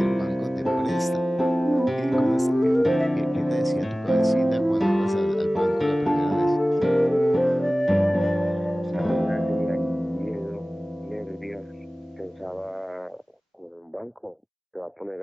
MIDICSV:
0, 0, Header, 1, 3, 480
1, 0, Start_track
1, 0, Key_signature, -1, "major"
1, 0, Tempo, 490196
1, 871, Time_signature, 4, 2, 24, 8
1, 5193, Tempo, 507614
1, 7113, Tempo, 551471
1, 8553, Tempo, 578592
1, 13490, End_track
2, 0, Start_track
2, 0, Title_t, "Alto flute"
2, 0, Program_c, 0, 73
2, 0, Note_on_c, 0, 65, 79
2, 163, Note_off_c, 0, 65, 0
2, 1614, Note_on_c, 0, 62, 73
2, 1747, Note_on_c, 0, 59, 65
2, 1762, Note_off_c, 0, 62, 0
2, 1865, Note_on_c, 0, 60, 66
2, 1880, Note_off_c, 0, 59, 0
2, 1976, Note_on_c, 0, 61, 64
2, 1991, Note_off_c, 0, 60, 0
2, 2085, Note_on_c, 0, 62, 77
2, 2100, Note_off_c, 0, 61, 0
2, 2213, Note_on_c, 0, 64, 71
2, 2228, Note_off_c, 0, 62, 0
2, 2336, Note_on_c, 0, 65, 68
2, 2351, Note_off_c, 0, 64, 0
2, 2460, Note_on_c, 0, 67, 72
2, 2475, Note_off_c, 0, 65, 0
2, 2569, Note_on_c, 0, 69, 83
2, 2584, Note_off_c, 0, 67, 0
2, 2693, Note_on_c, 0, 70, 73
2, 2708, Note_off_c, 0, 69, 0
2, 2822, Note_on_c, 0, 72, 82
2, 2837, Note_off_c, 0, 70, 0
2, 2923, Note_off_c, 0, 72, 0
2, 2928, Note_on_c, 0, 76, 84
2, 2995, Note_off_c, 0, 76, 0
2, 4013, Note_on_c, 0, 57, 72
2, 4269, Note_on_c, 0, 60, 72
2, 4283, Note_off_c, 0, 57, 0
2, 4502, Note_on_c, 0, 64, 74
2, 4517, Note_off_c, 0, 60, 0
2, 4754, Note_on_c, 0, 65, 72
2, 4769, Note_off_c, 0, 64, 0
2, 4975, Note_on_c, 0, 67, 82
2, 4989, Note_off_c, 0, 65, 0
2, 5225, Note_on_c, 0, 69, 78
2, 5239, Note_off_c, 0, 67, 0
2, 5442, Note_off_c, 0, 69, 0
2, 5451, Note_on_c, 0, 70, 93
2, 5694, Note_on_c, 0, 69, 77
2, 5708, Note_off_c, 0, 70, 0
2, 5914, Note_off_c, 0, 69, 0
2, 5925, Note_on_c, 0, 62, 46
2, 6174, Note_on_c, 0, 65, 75
2, 6188, Note_off_c, 0, 62, 0
2, 6391, Note_off_c, 0, 65, 0
2, 6396, Note_on_c, 0, 69, 79
2, 6654, Note_on_c, 0, 70, 90
2, 6668, Note_off_c, 0, 69, 0
2, 6882, Note_off_c, 0, 70, 0
2, 6892, Note_on_c, 0, 69, 79
2, 7145, Note_on_c, 0, 72, 74
2, 7158, Note_off_c, 0, 69, 0
2, 7352, Note_off_c, 0, 72, 0
2, 7357, Note_on_c, 0, 74, 83
2, 8399, Note_off_c, 0, 74, 0
2, 13490, End_track
3, 0, Start_track
3, 0, Title_t, "Nylon-string guitar"
3, 0, Program_c, 1, 24
3, 0, Note_on_c, 1, 48, 66
3, 0, Note_on_c, 1, 55, 46
3, 0, Note_on_c, 1, 58, 56
3, 0, Note_on_c, 1, 64, 55
3, 592, Note_off_c, 1, 55, 0
3, 595, Note_off_c, 1, 58, 0
3, 597, Note_off_c, 1, 64, 0
3, 635, Note_on_c, 1, 60, 56
3, 639, Note_on_c, 1, 64, 51
3, 645, Note_on_c, 1, 69, 63
3, 847, Note_off_c, 1, 48, 0
3, 866, Note_on_c, 1, 53, 69
3, 1334, Note_off_c, 1, 60, 0
3, 1335, Note_off_c, 1, 64, 0
3, 1339, Note_off_c, 1, 69, 0
3, 1357, Note_on_c, 1, 60, 53
3, 1363, Note_on_c, 1, 64, 54
3, 1369, Note_on_c, 1, 69, 54
3, 1804, Note_off_c, 1, 53, 0
3, 1831, Note_off_c, 1, 60, 0
3, 1832, Note_on_c, 1, 48, 68
3, 1835, Note_off_c, 1, 64, 0
3, 1835, Note_off_c, 1, 69, 0
3, 2075, Note_on_c, 1, 60, 51
3, 2082, Note_on_c, 1, 64, 54
3, 2082, Note_on_c, 1, 69, 61
3, 2755, Note_off_c, 1, 60, 0
3, 2756, Note_off_c, 1, 64, 0
3, 2757, Note_off_c, 1, 69, 0
3, 2767, Note_off_c, 1, 48, 0
3, 2788, Note_on_c, 1, 53, 50
3, 2790, Note_on_c, 1, 50, 71
3, 2794, Note_on_c, 1, 60, 51
3, 2799, Note_on_c, 1, 64, 65
3, 3230, Note_off_c, 1, 53, 0
3, 3234, Note_off_c, 1, 60, 0
3, 3236, Note_off_c, 1, 64, 0
3, 3269, Note_on_c, 1, 53, 53
3, 3275, Note_on_c, 1, 60, 50
3, 3281, Note_on_c, 1, 64, 59
3, 3726, Note_off_c, 1, 50, 0
3, 3746, Note_off_c, 1, 53, 0
3, 3748, Note_on_c, 1, 45, 66
3, 3750, Note_off_c, 1, 60, 0
3, 3751, Note_off_c, 1, 64, 0
3, 3987, Note_on_c, 1, 53, 54
3, 3993, Note_on_c, 1, 60, 59
3, 4001, Note_on_c, 1, 64, 59
3, 4670, Note_off_c, 1, 53, 0
3, 4673, Note_off_c, 1, 60, 0
3, 4677, Note_off_c, 1, 64, 0
3, 4685, Note_off_c, 1, 45, 0
3, 4705, Note_on_c, 1, 55, 69
3, 4709, Note_on_c, 1, 58, 56
3, 4713, Note_on_c, 1, 65, 57
3, 4715, Note_on_c, 1, 69, 58
3, 5188, Note_off_c, 1, 58, 0
3, 5188, Note_off_c, 1, 65, 0
3, 5191, Note_off_c, 1, 69, 0
3, 5427, Note_on_c, 1, 58, 57
3, 5434, Note_on_c, 1, 65, 53
3, 5439, Note_on_c, 1, 69, 67
3, 5635, Note_off_c, 1, 55, 0
3, 5667, Note_on_c, 1, 50, 64
3, 5860, Note_off_c, 1, 58, 0
3, 5864, Note_off_c, 1, 65, 0
3, 5865, Note_off_c, 1, 69, 0
3, 5901, Note_on_c, 1, 58, 60
3, 5907, Note_on_c, 1, 65, 52
3, 5911, Note_on_c, 1, 69, 62
3, 6099, Note_off_c, 1, 58, 0
3, 6102, Note_off_c, 1, 65, 0
3, 6104, Note_off_c, 1, 69, 0
3, 6140, Note_on_c, 1, 58, 50
3, 6145, Note_on_c, 1, 65, 51
3, 6150, Note_on_c, 1, 69, 52
3, 6598, Note_off_c, 1, 50, 0
3, 6602, Note_off_c, 1, 58, 0
3, 6604, Note_off_c, 1, 65, 0
3, 6607, Note_off_c, 1, 69, 0
3, 6622, Note_on_c, 1, 48, 67
3, 6625, Note_on_c, 1, 53, 50
3, 6628, Note_on_c, 1, 58, 58
3, 6633, Note_on_c, 1, 62, 56
3, 6938, Note_off_c, 1, 53, 0
3, 6940, Note_off_c, 1, 58, 0
3, 6943, Note_off_c, 1, 62, 0
3, 7113, Note_on_c, 1, 53, 49
3, 7119, Note_on_c, 1, 58, 53
3, 7123, Note_on_c, 1, 62, 55
3, 7411, Note_off_c, 1, 53, 0
3, 7414, Note_off_c, 1, 62, 0
3, 7415, Note_off_c, 1, 58, 0
3, 7557, Note_off_c, 1, 48, 0
3, 7585, Note_on_c, 1, 43, 63
3, 7589, Note_on_c, 1, 53, 56
3, 7595, Note_on_c, 1, 62, 58
3, 7596, Note_on_c, 1, 58, 57
3, 7783, Note_off_c, 1, 53, 0
3, 7784, Note_off_c, 1, 58, 0
3, 7786, Note_off_c, 1, 62, 0
3, 7815, Note_on_c, 1, 53, 59
3, 7821, Note_on_c, 1, 58, 53
3, 7823, Note_on_c, 1, 62, 61
3, 8503, Note_off_c, 1, 43, 0
3, 8506, Note_on_c, 1, 41, 57
3, 8512, Note_off_c, 1, 53, 0
3, 8513, Note_off_c, 1, 58, 0
3, 8515, Note_off_c, 1, 62, 0
3, 8556, Note_on_c, 1, 52, 60
3, 8598, Note_on_c, 1, 57, 63
3, 8633, Note_on_c, 1, 60, 70
3, 11578, Note_off_c, 1, 41, 0
3, 11625, Note_off_c, 1, 52, 0
3, 11667, Note_off_c, 1, 57, 0
3, 11703, Note_off_c, 1, 60, 0
3, 13490, End_track
0, 0, End_of_file